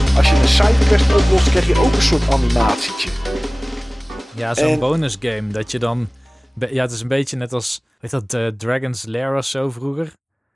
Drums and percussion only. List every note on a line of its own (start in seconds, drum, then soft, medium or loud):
0.06 kick loud
0.06 ride medium
0.06 tambourine medium
0.16 ride soft
0.25 ride medium
0.25 tambourine medium
0.34 snare medium
0.34 snare soft
0.43 snare loud
0.43 ride medium
0.43 tambourine medium
0.54 snare soft
0.62 snare loud
0.62 ride medium
0.62 tambourine medium
0.73 snare soft
0.81 snare medium
0.81 ride medium
0.81 tambourine medium
0.86 snare medium
0.86 ride medium
0.90 snare loud
0.90 ride medium
1.00 snare loud
1.00 ride medium
1.00 tambourine medium
1.10 snare loud
1.10 ride medium
1.18 snare loud
1.18 open hi-hat medium
1.18 ride medium
1.37 snare loud
1.37 open hi-hat medium
1.37 ride medium
1.47 snare loud
1.47 ride medium
1.56 kick loud
1.56 ride medium
1.56 tambourine medium
1.65 closed hi-hat soft
1.75 ride medium
1.75 tambourine medium
1.84 snare soft
1.84 closed hi-hat soft
1.93 snare loud
1.93 ride medium
1.93 tambourine medium
2.04 snare soft
2.12 kick medium
2.12 ride medium
2.12 tambourine medium
2.22 kick loud
2.22 snare medium
2.31 ride medium
2.31 tambourine medium
2.50 ride medium
2.50 tambourine medium
2.60 ride soft
2.69 snare loud
2.69 ride medium
2.69 tambourine medium
2.79 snare soft
2.88 ride medium
2.88 tambourine medium
2.97 closed hi-hat soft
3.06 ride medium
3.06 tambourine medium
3.16 ride soft
3.25 ride medium
3.25 tambourine medium
3.35 snare medium
3.35 snare soft
3.43 snare loud
3.43 ride medium
3.43 tambourine medium
3.53 snare medium
3.62 snare medium
3.62 ride medium
3.62 tambourine medium
3.67 snare medium
3.67 ride medium
3.72 snare medium
3.72 ride medium
3.77 snare medium
3.77 ride medium
3.81 ride medium
3.81 tambourine medium
3.90 snare medium
4.00 ride medium
4.00 tambourine medium
4.10 snare soft
4.18 snare loud
4.18 ride medium
4.18 tambourine medium
4.28 snare loud
4.28 tambourine medium
4.37 snare loud
4.37 ride medium
4.37 tambourine medium
4.47 snare loud
4.47 ride soft
4.47 tambourine medium
4.56 kick loud
4.56 ride medium
4.56 tambourine medium
4.66 closed hi-hat soft
4.75 ride medium
4.75 tambourine medium
4.85 snare soft
4.85 closed hi-hat soft
4.93 snare loud
4.93 ride medium
4.94 snare loud
4.94 tambourine medium
5.04 snare soft
5.12 kick medium
5.12 ride medium
5.12 tambourine medium
5.22 kick medium
5.22 snare soft
5.31 ride medium
5.31 tambourine medium
5.50 snare medium
5.50 ride medium
5.50 tambourine medium
5.59 snare medium
5.59 ride medium
5.69 snare loud
5.69 ride medium
5.69 tambourine medium
5.78 snare loud
5.78 ride medium
5.87 snare medium
5.87 ride medium
5.87 tambourine medium
5.92 snare medium
5.92 ride medium
5.97 snare medium
5.97 closed hi-hat soft
5.97 ride medium
6.01 snare medium
6.01 ride medium
6.01 tambourine medium
6.06 snare loud
6.06 ride medium
6.16 ride soft
6.16 tambourine medium
6.25 closed hi-hat soft
6.25 ride medium
6.35 snare medium
6.35 tambourine medium
6.43 snare loud
6.43 ride medium
6.43 tambourine medium
6.54 snare soft
6.62 kick loud
6.62 ride medium
6.62 tambourine medium
6.82 ride medium
6.82 tambourine medium
6.91 snare soft
7.00 ride medium
7.00 tambourine medium
7.10 snare soft
7.19 snare loud
7.19 open hi-hat medium
7.19 ride medium
7.29 snare soft
7.38 ride medium
7.38 tambourine medium
7.47 snare soft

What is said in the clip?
als je een sidequest oplost, krijg je ook een soort animatietje. Ja, zo'n En- bonus game dat je dan... Ja, het is een beetje net als, weet dat, eh, Dragon's Lair of zo vroeger.